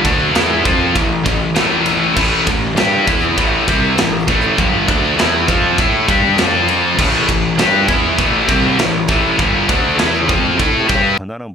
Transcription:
0.04 0.33 D2 medium
0.04 0.34 D3 medium
0.04 0.34 A3 medium
0.04 0.34 D4 loud
0.04 kick loud
0.04 ride medium
0.35 0.63 E2 loud
0.35 0.64 E3 medium
0.35 0.65 B3 medium
0.35 0.65 E4 medium
0.35 snare loud
0.35 ride loud
0.65 0.93 F2 medium
0.65 0.94 F3 medium
0.65 0.95 C4 medium
0.65 0.95 F4 loud
0.65 kick loud
0.65 ride medium
0.95 1.23 A1 medium
0.95 1.19 A2 medium
0.95 1.19 E3 medium
0.95 kick medium
0.95 ride medium
1.25 1.54 A1 medium
1.25 1.49 A2 medium
1.25 1.50 E3 medium
1.25 kick medium
1.25 ride medium
1.55 2.12 A1 loud
1.55 2.14 A2 medium
1.55 2.15 E3 loud
1.55 2.16 A3 loud
1.55 snare loud
1.55 ride loud
1.86 ride medium
2.16 2.45 A1 loud
2.16 2.45 A2 loud
2.16 2.45 E3 loud
2.16 2.46 A3 loud
2.16 kick loud
2.16 crash medium
2.46 2.74 A1 medium
2.46 2.70 A2 medium
2.46 2.71 E3 medium
2.46 kick loud
2.46 ride medium
2.75 3.04 G2 loud
2.75 3.06 G3 medium
2.75 3.06 D4 medium
2.75 3.07 G4 loud
2.75 snare loud
2.75 ride loud
3.07 3.35 E2 loud
3.07 3.36 E3 medium
3.07 3.37 B3 medium
3.07 3.37 E4 loud
3.07 kick loud
3.07 ride medium
3.37 3.65 A1 medium
3.37 3.66 A2 loud
3.37 3.66 E3 medium
3.37 3.67 A3 medium
3.37 kick loud
3.37 ride loud
3.68 3.96 C2 medium
3.68 3.97 C3 medium
3.68 3.97 G3 medium
3.68 3.97 C4 loud
3.68 kick loud
3.68 ride medium
3.97 4.25 A1 medium
3.97 4.22 A2 medium
3.97 4.22 E3 medium
3.97 snare loud
3.97 ride loud
4.28 4.56 A1 loud
4.28 4.57 A2 medium
4.28 4.57 E3 medium
4.28 4.58 A3 loud
4.28 kick loud
4.28 ride medium
4.58 4.86 G1 loud
4.58 4.87 G2 loud
4.58 4.87 D3 loud
4.58 4.88 G3 loud
4.58 kick loud
4.58 ride medium
4.88 5.15 D2 loud
4.88 5.17 D3 medium
4.88 5.18 A3 medium
4.88 5.18 D4 loud
4.88 kick loud
4.88 ride medium
5.16 5.45 E2 loud
5.16 5.47 E3 medium
5.16 5.48 B3 loud
5.16 5.48 E4 medium
5.16 snare loud
5.16 ride loud
5.48 5.76 F2 medium
5.48 5.78 F3 loud
5.48 5.78 C4 loud
5.48 5.78 F4 loud
5.48 kick loud
5.48 ride medium
5.78 6.06 A2 medium
5.78 6.07 A3 medium
5.78 6.08 E4 medium
5.78 6.08 A4 loud
5.78 kick loud
5.78 ride loud
6.08 6.35 G2 loud
6.08 6.38 G3 medium
6.08 6.38 D4 loud
6.08 6.38 G4 loud
6.08 kick loud
6.08 ride medium
6.36 6.93 F2 loud
6.36 6.98 F3 loud
6.36 6.98 C4 loud
6.36 snare loud
6.36 ride loud
6.40 6.98 F4 loud
6.68 ride medium
6.98 7.26 A1 loud
6.98 7.27 A2 loud
6.98 7.27 E3 loud
6.98 7.28 A3 loud
6.98 kick loud
6.98 crash loud
7.28 7.57 A1 medium
7.28 7.52 A2 medium
7.28 7.53 E3 medium
7.28 kick medium
7.28 ride medium
7.58 7.86 G2 loud
7.58 7.88 G3 medium
7.58 7.88 D4 medium
7.58 7.88 G4 loud
7.58 snare loud
7.58 ride loud
7.88 8.16 E2 loud
7.88 8.18 E3 medium
7.88 8.18 B3 loud
7.88 8.18 E4 loud
7.88 kick loud
7.88 ride medium
8.18 8.47 A1 medium
8.18 8.48 A2 medium
8.18 8.48 E3 loud
8.18 8.48 A3 loud
8.18 kick loud
8.18 ride loud
8.48 8.77 C2 medium
8.48 8.77 C3 loud
8.48 8.78 G3 loud
8.48 8.78 C4 loud
8.48 kick loud
8.48 ride medium
8.79 9.07 A1 medium
8.79 9.03 A2 medium
8.79 9.03 E3 medium
8.79 snare loud
8.79 ride loud
9.08 9.37 A1 loud
9.08 9.38 A2 medium
9.08 9.38 E3 medium
9.08 9.38 A3 loud
9.08 kick loud
9.08 ride medium
9.38 9.67 G1 loud
9.38 9.68 G2 loud
9.38 9.66 D3 loud
9.38 9.68 G3 loud
9.38 kick loud
9.38 ride loud
9.68 9.97 D2 loud
9.68 9.97 D3 medium
9.68 9.98 A3 medium
9.68 9.98 D4 medium
9.68 kick loud
9.68 ride medium
9.98 10.28 E2 loud
9.98 10.27 E3 loud
9.98 10.28 B3 loud
9.98 10.28 E4 loud
9.98 snare loud
9.98 ride medium
10.28 10.57 F2 loud
10.28 10.58 F3 loud
10.28 10.57 C4 loud
10.28 10.57 F4 loud
10.28 kick loud
10.28 ride medium
10.57 10.87 A2 medium
10.57 10.87 A3 loud
10.57 10.88 E4 medium
10.57 10.88 A4 loud
10.57 kick loud
10.57 ride medium
10.87 11.17 G2 loud
10.87 11.17 G3 medium
10.87 11.18 D4 medium
10.87 11.18 G4 loud
10.87 kick loud
10.87 ride medium

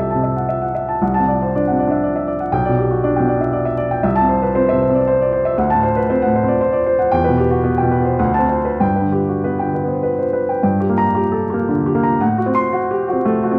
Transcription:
0.00 0.99 C2 soft
0.00 0.15 C3 soft
0.00 1.04 G4 soft
0.00 1.04 A4 soft
0.00 0.24 E5 soft
0.00 0.10 A5 soft
0.10 0.31 A5 soft
0.15 0.42 C3 soft
0.24 0.44 E5 soft
0.37 0.49 F#5 soft
0.49 0.70 E5 soft
0.62 0.75 F#5 soft
0.75 0.96 E5 soft
0.89 1.02 A5 soft
1.02 2.48 C2 soft
1.02 1.23 F#5 soft
1.14 1.36 A5 medium
1.19 1.48 C3 soft
1.28 1.49 D5 soft
1.42 1.55 C5 soft
1.55 1.81 D4 soft
1.55 1.75 D5 soft
1.67 1.97 C3 soft
1.67 1.87 F#5 soft
1.79 1.98 D5 soft
1.88 2.13 D4 soft
1.88 2.03 E5 soft
2.04 2.23 D5 soft
2.16 2.28 E5 soft
2.28 2.47 D5 soft
2.40 2.52 F#5 soft
2.52 3.99 B1 soft
2.52 2.72 G5 medium
2.65 2.96 B2 soft
2.65 2.85 D5 soft
2.78 2.98 G4 soft
2.90 3.03 F#4 soft
3.04 3.30 D4 soft
3.04 3.24 D5 soft
3.16 3.46 B2 soft
3.16 3.36 G5 soft
3.28 3.48 D5 soft
3.37 3.63 D4 soft
3.41 3.53 E5 soft
3.53 3.73 D5 soft
3.65 3.78 E5 soft
3.78 3.98 D5 soft
3.91 4.04 G5 soft
4.03 5.54 C2 medium
4.03 4.24 E5 soft
4.16 4.37 A5 medium
4.21 4.49 C3 soft
4.29 4.50 C5 soft
4.42 4.56 B4 soft
4.55 4.83 C4 soft
4.55 4.76 C5 medium
4.69 5.00 C3 soft
4.69 4.89 E5 soft
4.82 5.02 C5 soft
4.90 5.17 C4 soft
4.94 5.07 D5 soft
5.07 5.27 C5 medium
5.21 5.33 D5 soft
5.33 5.53 C5 medium
5.45 5.58 E5 medium
5.58 7.09 D2 medium
5.58 5.78 F#5 soft
5.70 5.91 A5 medium
5.75 6.02 A2 soft
5.83 6.04 C5 medium
5.96 6.09 B4 soft
6.10 6.37 C4 medium
6.10 6.30 C5 medium
6.22 6.43 F#5 medium
6.26 6.54 A2 soft
6.36 6.56 C5 medium
6.43 6.71 C4 soft
6.48 6.61 D5 soft
6.61 6.82 C5 medium
6.73 6.86 D5 soft
6.86 7.07 C5 medium
6.99 7.12 F#5 medium
7.12 8.17 E2 medium
7.12 7.33 G5 medium
7.24 7.46 B4 medium
7.29 7.58 B2 soft
7.38 7.59 G4 medium
7.51 7.65 F#4 soft
7.64 7.94 B3 soft
7.64 7.86 B4 soft
7.78 8.00 G5 soft
7.82 8.13 B2 soft
7.91 8.14 B4 soft
8.00 8.20 B3 soft
8.05 8.20 C5 soft
8.19 8.79 D2 medium
8.19 8.43 F#5 medium
8.34 8.59 A5 medium
8.39 8.73 C4 soft
8.49 8.75 C5 soft
8.65 8.81 B4 soft
8.80 10.58 G2 soft
8.80 9.07 G5 medium
8.96 9.22 B4 soft
9.01 9.35 D3 soft
9.12 9.38 G4 soft
9.29 9.44 F#4 soft
9.44 9.76 B3 soft
9.44 9.68 B4 soft
9.59 9.95 D3 soft
9.59 9.83 G5 soft
9.74 9.98 B4 soft
9.84 10.15 B3 soft
9.88 10.03 C5 soft
10.03 10.27 B4 soft
10.19 10.34 C5 soft
10.33 10.57 B4 soft
10.49 10.62 G5 soft
10.63 12.17 G2 soft
10.63 10.91 G5 soft
10.80 11.08 G4 soft
10.90 11.10 A#3 soft
10.98 11.25 A#5 medium
11.15 11.43 G4 medium
11.32 11.50 A4 soft
11.50 11.76 A#3 soft
11.50 11.79 G4 soft
11.69 11.97 D3 soft
11.86 12.14 G4 soft
11.95 12.15 A#3 soft
12.03 12.20 A#5 medium
12.21 13.58 A2 medium
12.21 12.48 F#5 medium
12.38 12.66 F#4 soft
12.46 12.68 C4 soft
12.55 12.84 C6 medium
12.73 13.01 F#4 medium
12.91 13.09 G4 soft
13.08 13.37 F#4 medium
13.12 13.34 C4 soft
13.25 13.54 A3 medium
13.43 13.58 F#4 medium
13.51 13.58 C4 medium

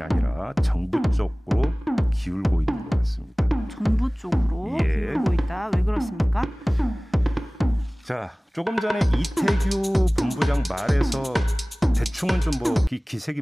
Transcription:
0.10 kick loud
0.10 high tom soft
0.57 kick loud
0.93 high tom soft
1.04 kick loud
1.51 kick loud
1.64 percussion blips medium
1.87 high tom soft
1.98 kick loud
2.45 kick loud
2.68 high tom soft
2.68 percussion blips medium
2.92 kick loud
3.39 kick loud
3.51 high tom soft
3.51 percussion blips medium
3.85 kick loud
4.32 kick loud
4.32 high tom soft
4.79 kick medium
5.15 high tom soft
5.26 kick loud
5.39 percussion blips medium
5.73 kick loud
5.96 high tom soft
6.20 kick loud
6.43 percussion blips medium
6.67 kick medium
6.79 high tom soft
7.14 kick loud
7.26 percussion blips medium
7.37 percussion blips medium
7.60 kick loud
7.60 high tom soft
8.67 cross-stick soft
8.78 cross-stick medium
8.90 cross-stick medium
9.01 kick loud
9.01 tambourine medium
9.14 percussion blips medium
9.25 closed hi-hat medium
9.25 tambourine medium
9.37 high tom soft
9.37 cabasa medium
9.48 kick loud
9.48 cross-stick loud
9.48 snare loud
9.48 tambourine medium
9.60 snare medium
9.60 cabasa soft
9.71 closed hi-hat medium
9.71 tambourine medium
9.84 cabasa medium
9.95 kick loud
9.95 tambourine medium
10.07 cabasa soft
10.18 closed hi-hat medium
10.18 high tom soft
10.18 tambourine medium
10.18 percussion blips medium
10.31 cabasa medium
10.42 kick loud
10.42 cross-stick loud
10.42 snare loud
10.42 tambourine medium
10.54 cabasa soft
10.65 closed hi-hat medium
10.65 tambourine medium
10.78 snare medium
10.78 cabasa medium
10.89 kick loud
10.89 tambourine medium
11.01 high tom soft
11.01 percussion blips medium
11.12 closed hi-hat loud
11.12 tambourine medium
11.25 cabasa medium
11.35 kick loud
11.35 cross-stick loud
11.35 snare loud
11.35 tambourine medium
11.48 cabasa soft
11.59 closed hi-hat medium
11.59 tambourine medium
11.71 cabasa medium
11.82 kick loud
11.82 high tom soft
11.82 tambourine medium
11.95 cabasa soft
12.06 closed hi-hat medium
12.06 tambourine medium
12.18 cabasa medium
12.29 kick loud
12.29 cross-stick medium
12.29 snare loud
12.29 tambourine medium
12.42 closed hi-hat soft
12.42 cabasa soft
12.53 closed hi-hat medium
12.53 tambourine medium
12.65 high tom soft
12.65 cabasa medium
12.76 kick loud
12.76 tambourine medium

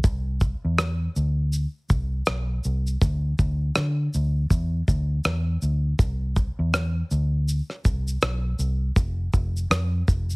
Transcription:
0.04 0.53 C2 medium
0.04 kick loud
0.04 shaker medium
0.41 kick medium
0.41 shaker soft
0.65 1.07 E2 medium
0.78 cross-stick loud
0.78 shaker medium
1.16 1.65 D2 medium
1.16 shaker soft
1.53 shaker medium
1.90 2.21 C2 medium
1.90 kick medium
1.90 shaker soft
2.26 2.58 B1 medium
2.26 cross-stick loud
2.26 shaker medium
2.64 2.95 C2 medium
2.64 shaker soft
2.87 shaker soft
3.02 3.32 D2 medium
3.02 kick loud
3.02 shaker medium
3.39 3.69 D2 medium
3.39 kick medium
3.39 shaker soft
3.76 4.07 D3 medium
3.76 cross-stick loud
3.76 shaker medium
4.14 4.45 D2 medium
4.14 shaker soft
4.50 4.81 E2 medium
4.50 kick medium
4.50 shaker medium
4.88 5.19 D2 medium
4.88 kick medium
4.88 shaker soft
5.25 5.56 E2 loud
5.25 cross-stick loud
5.25 shaker medium
5.62 5.93 D2 medium
5.62 shaker soft
5.99 6.48 C2 medium
5.99 kick loud
5.99 shaker medium
6.36 kick medium
6.36 shaker soft
6.59 7.02 E2 medium
6.74 cross-stick loud
6.74 shaker medium
7.11 7.60 D2 medium
7.11 shaker soft
7.49 shaker medium
7.70 cross-stick soft
7.85 8.16 C2 medium
7.85 kick medium
7.85 shaker soft
8.08 shaker medium
8.22 8.53 B1 loud
8.22 cross-stick loud
8.22 shaker medium
8.59 8.90 C2 medium
8.59 shaker medium
8.96 9.27 F1 loud
8.96 kick loud
8.96 shaker medium
9.33 9.64 F1 medium
9.33 kick medium
9.33 shaker soft
9.57 shaker soft
9.71 10.01 F2 loud
9.71 cross-stick loud
9.71 shaker medium
10.08 10.36 F1 medium
10.08 kick medium
10.08 shaker soft
10.30 shaker soft

